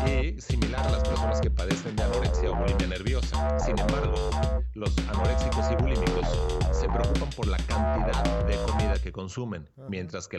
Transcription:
0.00 0.20 D2 loud
0.07 kick loud
0.07 closed hi-hat medium
0.50 kick loud
0.50 closed hi-hat medium
0.62 snare loud
0.62 closed hi-hat medium
0.77 1.14 D2 medium
0.77 closed hi-hat soft
0.84 closed hi-hat soft
0.88 kick loud
0.88 closed hi-hat soft
0.88 open hi-hat medium
0.97 closed hi-hat soft
1.05 closed hi-hat medium
1.10 snare soft
1.16 1.41 D2 loud
1.16 closed hi-hat medium
1.43 kick loud
1.59 closed hi-hat medium
1.71 snare loud
1.71 closed hi-hat medium
1.86 snare soft
1.98 2.23 A1 medium
1.98 kick medium
1.98 open hi-hat medium
2.13 closed hi-hat medium
2.25 2.50 E1 medium
2.25 kick loud
2.25 closed hi-hat medium
2.52 2.78 A1 loud
2.68 kick loud
2.68 closed hi-hat medium
2.80 snare loud
2.80 closed hi-hat medium
2.96 closed hi-hat soft
3.07 kick loud
3.07 open hi-hat medium
3.23 snare soft
3.23 closed hi-hat medium
3.34 3.59 D2 loud
3.34 closed hi-hat medium
3.61 3.75 E1 loud
3.77 4.29 G1 loud
3.77 closed hi-hat soft
3.89 snare loud
3.89 closed hi-hat medium
4.04 kick medium
4.16 open hi-hat medium
4.32 4.56 D2 medium
4.32 closed hi-hat medium
4.43 kick loud
4.43 closed hi-hat medium
4.86 kick loud
4.86 closed hi-hat medium
4.98 snare loud
4.98 closed hi-hat medium
5.14 5.50 D2 loud
5.14 closed hi-hat soft
5.25 kick loud
5.25 open hi-hat medium
5.41 snare medium
5.41 closed hi-hat medium
5.52 5.78 D2 loud
5.52 closed hi-hat medium
5.79 6.20 E1 loud
5.79 kick loud
5.95 closed hi-hat medium
6.07 snare loud
6.07 closed hi-hat medium
6.23 6.59 E1 loud
6.23 snare soft
6.34 kick medium
6.34 open hi-hat medium
6.49 closed hi-hat medium
6.61 6.87 F1 medium
6.61 kick loud
6.61 closed hi-hat medium
6.89 7.14 A1 loud
7.04 kick loud
7.04 closed hi-hat medium
7.15 snare loud
7.15 closed hi-hat medium
7.31 closed hi-hat soft
7.43 kick loud
7.43 open hi-hat medium
7.59 snare medium
7.59 closed hi-hat medium
7.70 7.96 D2 loud
7.70 closed hi-hat medium
7.98 8.11 F1 loud
8.13 8.65 A1 loud
8.13 closed hi-hat medium
8.25 snare loud
8.25 closed hi-hat medium
8.41 kick medium
8.52 open hi-hat medium
8.68 8.93 D2 loud
8.68 closed hi-hat medium
8.79 kick loud
8.79 closed hi-hat medium
8.95 closed hi-hat soft

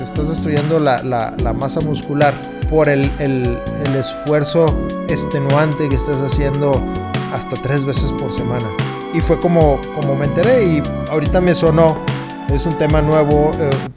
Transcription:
0.00 1.36 D3 medium
0.00 0.10 F#3 medium
0.00 0.11 A3 medium
0.00 0.11 C#4 medium
0.00 0.12 E4 medium
0.00 1.35 C#5 medium
0.00 1.36 F#5 medium
0.14 1.34 F#3 medium
0.14 1.34 A3 medium
0.14 1.35 C#4 medium
0.14 1.35 E4 medium
0.14 kick medium
0.14 closed hi-hat medium
0.37 0.53 F#2 medium
0.37 closed hi-hat soft
0.57 snare loud
0.57 closed hi-hat medium
0.79 closed hi-hat soft
0.98 closed hi-hat medium
1.20 closed hi-hat soft
1.37 1.57 A1 loud
1.37 4.65 C#3 medium
1.37 3.39 G3 medium
1.37 3.40 B3 medium
1.37 3.40 C#4 medium
1.37 3.41 E4 medium
1.37 4.65 B4 medium
1.37 4.65 G5 medium
1.37 kick loud
1.37 closed hi-hat medium
1.61 closed hi-hat soft
1.80 1.98 A1 loud
1.80 closed hi-hat medium
2.02 closed hi-hat soft
2.21 snare loud
2.21 closed hi-hat medium
2.43 closed hi-hat soft
2.62 kick loud
2.62 closed hi-hat soft
2.84 closed hi-hat soft
3.03 kick loud
3.03 snare medium
3.03 closed hi-hat medium
3.25 closed hi-hat soft
3.44 3.83 C#5 loud
3.44 kick medium
3.44 closed hi-hat medium
3.66 3.86 A1 medium
3.66 closed hi-hat soft
3.85 4.28 E5 loud
3.85 snare loud
3.85 closed hi-hat medium
4.08 closed hi-hat soft
4.27 4.69 D5 loud
4.27 closed hi-hat medium
4.48 closed hi-hat soft
4.66 4.86 D2 loud
4.66 6.68 F#3 medium
4.66 6.69 A3 medium
4.66 6.69 C#4 medium
4.66 6.70 E4 medium
4.66 7.93 F#4 medium
4.66 5.08 C#5 loud
4.66 11.21 C#6 medium
4.66 kick loud
4.66 closed hi-hat loud
4.90 closed hi-hat soft
5.09 5.27 D2 loud
5.09 5.92 B4 loud
5.09 closed hi-hat medium
5.31 closed hi-hat soft
5.50 snare loud
5.50 closed hi-hat loud
5.72 closed hi-hat soft
5.91 6.75 A4 loud
5.91 kick loud
5.91 closed hi-hat soft
6.13 closed hi-hat soft
6.32 6.50 A1 medium
6.32 kick loud
6.32 closed hi-hat loud
6.54 closed hi-hat soft
6.72 7.91 F#3 medium
6.72 7.92 A3 medium
6.72 7.92 C#4 medium
6.72 7.93 E4 medium
6.72 7.71 F#4 loud
6.72 kick medium
6.72 closed hi-hat medium
6.95 7.11 F#2 medium
6.95 closed hi-hat soft
7.14 snare loud
7.14 closed hi-hat loud
7.36 closed hi-hat soft
7.55 closed hi-hat medium
7.77 closed hi-hat soft
7.95 8.15 A1 loud
7.95 9.97 G3 medium
7.95 9.97 B3 medium
7.95 9.98 C#4 medium
7.95 9.98 E4 medium
7.95 8.80 A4 loud
7.95 11.22 B4 medium
7.95 11.22 G5 medium
7.95 kick loud
7.95 closed hi-hat loud
8.19 closed hi-hat soft
8.38 8.56 A1 loud
8.38 closed hi-hat medium
8.60 closed hi-hat soft
8.79 10.02 G4 loud
8.79 snare loud
8.79 closed hi-hat loud
9.01 closed hi-hat soft
9.20 kick loud
9.20 closed hi-hat soft
9.42 closed hi-hat soft
9.61 kick loud
9.61 closed hi-hat loud
9.83 closed hi-hat soft
10.01 11.21 C#3 medium
10.01 11.20 G3 medium
10.01 11.21 B3 medium
10.01 11.22 E4 medium
10.01 10.45 C#5 loud
10.01 closed hi-hat medium
10.24 10.65 A1 medium
10.24 closed hi-hat soft
10.43 10.86 E5 loud
10.43 snare loud
10.43 closed hi-hat loud
10.65 10.81 E2 medium
10.65 closed hi-hat soft
10.84 11.02 C#2 loud
10.84 11.27 D5 loud
10.84 closed hi-hat medium
11.07 closed hi-hat soft
11.24 11.43 D2 loud
11.24 13.25 F#3 medium
11.24 13.26 A3 medium
11.24 13.87 C#4 medium
11.24 13.27 C#4 medium
11.24 13.27 E4 medium
11.24 11.68 C#5 loud
11.24 13.87 F#5 medium
11.24 13.87 A5 medium
11.24 kick loud
11.24 closed hi-hat loud
11.47 closed hi-hat soft
11.66 11.84 D2 loud
11.66 12.23 B4 loud
11.66 closed hi-hat medium
11.89 closed hi-hat soft
12.08 snare loud
12.08 closed hi-hat medium
12.30 closed hi-hat soft
12.49 13.32 A4 loud
12.49 kick loud
12.49 closed hi-hat soft
12.71 closed hi-hat soft
12.90 13.08 A1 medium
12.90 kick loud
12.90 closed hi-hat loud
13.12 closed hi-hat soft
13.29 13.87 F#3 medium
13.29 13.87 A3 medium
13.29 13.87 C#4 medium
13.29 13.87 E4 medium
13.29 13.87 F#4 loud
13.29 kick medium
13.29 closed hi-hat medium
13.53 13.68 F#2 medium
13.53 closed hi-hat soft
13.72 snare loud
13.72 closed hi-hat loud

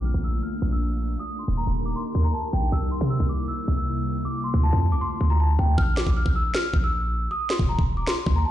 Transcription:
0.00 0.14 A#1 loud
0.00 1.18 A3 medium
0.00 1.18 A#3 medium
0.00 1.18 D4 medium
0.05 0.20 F6 medium
0.14 0.42 A#1 loud
0.24 0.39 E6 medium
0.43 0.70 F6 medium
0.62 1.17 A#1 loud
0.72 1.17 E6 medium
1.19 2.71 D#3 medium
1.19 2.71 D#4 medium
1.19 2.71 G4 medium
1.19 2.71 A#4 medium
1.19 1.35 D#6 medium
1.39 1.54 C6 medium
1.48 1.66 D#1 loud
1.57 1.84 A#5 medium
1.67 1.95 D#1 loud
1.86 1.94 D6 medium
1.96 2.23 C6 medium
2.15 2.33 D#2 loud
2.24 2.32 A#5 medium
2.34 2.49 A5 medium
2.53 2.71 A#1 loud
2.53 2.69 G5 medium
2.72 3.00 C2 loud
2.72 4.24 C3 medium
2.72 4.24 G3 medium
2.72 4.24 A#3 medium
2.72 4.24 E4 medium
2.72 2.88 E6 loud
2.91 3.07 C6 medium
3.01 3.19 C3 loud
3.10 3.26 E6 medium
3.20 3.48 C2 loud
3.29 3.45 D6 medium
3.48 3.75 E6 medium
3.68 4.23 C2 loud
3.77 4.22 E6 medium
4.25 5.77 D3 medium
4.25 5.77 A3 medium
4.25 5.77 C4 medium
4.25 5.77 F4 medium
4.25 4.41 D6 loud
4.44 4.60 C6 medium
4.54 4.72 D2 loud
4.63 4.90 A5 medium
4.73 4.94 F2 loud
4.92 5.01 C2 loud
4.92 5.00 D6 medium
5.01 5.28 C6 medium
5.21 5.57 D2 loud
5.30 5.38 A#5 medium
5.40 5.55 A5 medium
5.59 5.77 D2 loud
5.59 5.74 G5 medium
5.78 6.06 A#1 loud
5.78 5.93 F6 loud
5.78 kick loud
5.97 6.12 D6 medium
5.97 snare loud
6.07 6.25 A#1 loud
6.07 kick loud
6.17 6.32 F6 medium
6.26 6.53 A#1 loud
6.26 kick medium
6.36 6.51 E6 medium
6.55 6.81 F6 medium
6.55 snare loud
6.74 7.29 A#1 loud
6.74 kick loud
6.84 7.28 E6 medium
7.31 7.46 D#6 loud
7.50 7.66 C6 medium
7.50 snare loud
7.59 7.78 D#1 loud
7.59 kick loud
7.69 7.96 A#5 medium
7.79 8.06 D#1 loud
7.79 kick medium
7.97 8.05 D6 medium
8.07 8.34 C6 medium
8.07 snare loud
8.26 8.45 D#2 loud
8.26 kick loud
8.36 8.44 A#5 medium
8.45 8.51 A5 medium

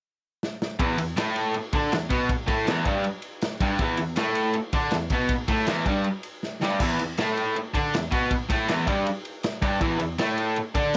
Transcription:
0.43 snare medium
0.62 snare medium
0.79 0.97 E2 medium
0.79 0.98 E3 medium
0.79 kick loud
0.79 ride loud
0.98 1.13 E2 medium
0.98 ride medium
1.17 1.54 A2 medium
1.17 1.54 A3 loud
1.17 snare loud
1.17 ride loud
1.36 ride medium
1.54 muted overdriven electric guitar stroke medium
1.54 ride loud
1.73 1.92 D3 medium
1.73 1.92 D4 loud
1.73 kick loud
1.73 ride medium
1.92 2.07 E2 medium
1.92 snare loud
1.92 ride loud
2.10 2.29 B2 loud
2.10 2.29 B3 loud
2.10 kick loud
2.10 ride medium
2.29 muted overdriven electric guitar stroke medium
2.29 kick loud
2.29 ride loud
2.48 2.66 A2 medium
2.48 2.67 A3 loud
2.48 kick loud
2.48 ride medium
2.66 2.85 E2 medium
2.66 2.85 E3 loud
2.66 snare loud
2.66 ride medium
2.85 3.04 G2 medium
2.85 3.05 G3 loud
2.85 kick loud
2.85 ride medium
3.04 ride loud
3.22 ride medium
3.41 snare loud
3.41 ride medium
3.60 3.79 G2 loud
3.60 3.80 G3 loud
3.60 kick loud
3.60 ride medium
3.79 3.98 E2 medium
3.79 3.99 E3 loud
3.79 kick loud
3.79 ride loud
3.97 4.14 E2 medium
3.97 ride medium
4.16 4.54 A2 medium
4.16 4.55 A3 loud
4.16 snare loud
4.16 ride loud
4.35 ride medium
4.54 muted overdriven electric guitar stroke medium
4.54 ride loud
4.73 4.92 D3 medium
4.73 4.92 D4 medium
4.73 kick loud
4.73 ride medium
4.91 5.08 E2 medium
4.91 snare loud
4.91 ride loud
5.10 5.30 B2 loud
5.10 5.30 B3 loud
5.10 kick loud
5.10 ride medium
5.29 muted overdriven electric guitar stroke medium
5.29 kick loud
5.29 ride loud
5.48 5.67 A2 medium
5.48 5.68 A3 medium
5.48 kick loud
5.48 ride medium
5.67 5.86 E2 medium
5.67 5.86 E3 loud
5.67 snare loud
5.67 ride loud
5.86 6.05 G2 medium
5.86 6.05 G3 loud
5.86 kick loud
5.86 ride medium
6.04 ride medium
6.23 ride medium
6.43 snare medium
6.61 6.79 G2 loud
6.61 6.81 G3 loud
6.61 snare medium
6.80 6.98 E2 medium
6.80 6.99 E3 loud
6.80 kick loud
6.80 crash loud
6.99 7.15 E2 medium
6.99 ride medium
7.17 7.56 A2 medium
7.17 7.56 A3 medium
7.17 snare loud
7.17 ride loud
7.37 ride medium
7.55 muted overdriven electric guitar stroke medium
7.55 ride loud
7.74 7.93 D3 medium
7.74 7.93 D4 loud
7.74 kick loud
7.74 ride medium
7.94 8.09 E2 medium
7.94 snare loud
7.94 ride loud
8.11 8.30 B2 loud
8.11 8.31 B3 loud
8.11 kick loud
8.11 ride medium
8.30 muted overdriven electric guitar stroke medium
8.30 kick loud
8.30 ride loud
8.50 8.68 A2 medium
8.50 8.69 A3 loud
8.50 kick loud
8.50 ride medium
8.68 8.87 E2 medium
8.68 8.87 E3 loud
8.68 snare loud
8.68 ride loud
8.87 9.06 G2 medium
8.87 9.06 G3 loud
8.87 kick medium
8.87 ride medium
9.06 ride loud
9.25 ride medium
9.43 snare loud
9.43 ride medium
9.62 9.80 G2 loud
9.62 9.81 G3 loud
9.62 kick loud
9.62 ride medium
9.81 9.98 E2 medium
9.81 10.00 E3 loud
9.81 kick loud
9.81 ride loud
9.99 10.15 E2 medium
9.99 ride medium
10.18 10.56 A2 medium
10.18 10.57 A3 medium
10.18 snare loud
10.18 ride medium
10.38 ride medium
10.56 muted overdriven electric guitar stroke medium
10.56 ride medium
10.75 10.94 D3 loud
10.75 10.94 D4 loud
10.75 kick loud
10.75 ride medium

